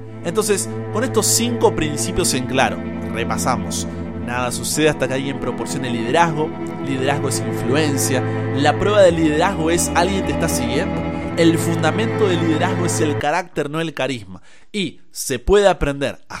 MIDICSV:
0, 0, Header, 1, 5, 480
1, 0, Start_track
1, 0, Key_signature, 0, "minor"
1, 0, Tempo, 500000
1, 12674, End_track
2, 0, Start_track
2, 0, Title_t, "Cello"
2, 0, Program_c, 0, 42
2, 91, Note_on_c, 0, 64, 62
2, 4484, Note_off_c, 0, 64, 0
2, 4533, Note_on_c, 0, 64, 74
2, 8717, Note_off_c, 0, 64, 0
2, 8755, Note_on_c, 0, 68, 83
2, 10843, Note_off_c, 0, 68, 0
2, 10885, Note_on_c, 0, 69, 90
2, 12674, Note_off_c, 0, 69, 0
2, 12674, End_track
3, 0, Start_track
3, 0, Title_t, "Cello"
3, 0, Program_c, 1, 42
3, 108, Note_on_c, 1, 60, 65
3, 4492, Note_off_c, 1, 60, 0
3, 4530, Note_on_c, 1, 59, 76
3, 6589, Note_off_c, 1, 59, 0
3, 6627, Note_on_c, 1, 60, 81
3, 8715, Note_off_c, 1, 60, 0
3, 8758, Note_on_c, 1, 62, 88
3, 10844, Note_off_c, 1, 62, 0
3, 10875, Note_on_c, 1, 60, 93
3, 12674, Note_off_c, 1, 60, 0
3, 12674, End_track
4, 0, Start_track
4, 0, Title_t, "Cello"
4, 0, Program_c, 2, 42
4, 107, Note_on_c, 2, 57, 62
4, 4492, Note_off_c, 2, 57, 0
4, 4531, Note_on_c, 2, 52, 69
4, 8715, Note_off_c, 2, 52, 0
4, 8747, Note_on_c, 2, 52, 85
4, 12674, Note_off_c, 2, 52, 0
4, 12674, End_track
5, 0, Start_track
5, 0, Title_t, "Cello"
5, 0, Program_c, 3, 42
5, 114, Note_on_c, 3, 45, 66
5, 2341, Note_on_c, 3, 41, 70
5, 2355, Note_off_c, 3, 45, 0
5, 4530, Note_off_c, 3, 41, 0
5, 4535, Note_on_c, 3, 44, 75
5, 6592, Note_off_c, 3, 44, 0
5, 6630, Note_on_c, 3, 45, 90
5, 8751, Note_on_c, 3, 40, 93
5, 8765, Note_off_c, 3, 45, 0
5, 10875, Note_off_c, 3, 40, 0
5, 10881, Note_on_c, 3, 45, 93
5, 12674, Note_off_c, 3, 45, 0
5, 12674, End_track
0, 0, End_of_file